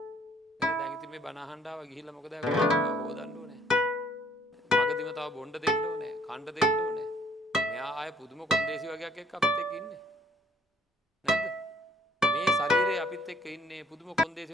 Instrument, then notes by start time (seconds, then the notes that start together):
koto
Already playing: A4
0.62 E4
2.43 B2 D3
2.51 E3 F3
2.57 A3 B3
2.62 D4
2.70 E4
3.70 B4
4.71 B4
5.67 A4
6.62 A4
7.55 E5
8.51 E5
9.42 D5
11.28 E5
12.22 D5
12.47 D5
12.70 B4
14.18 E4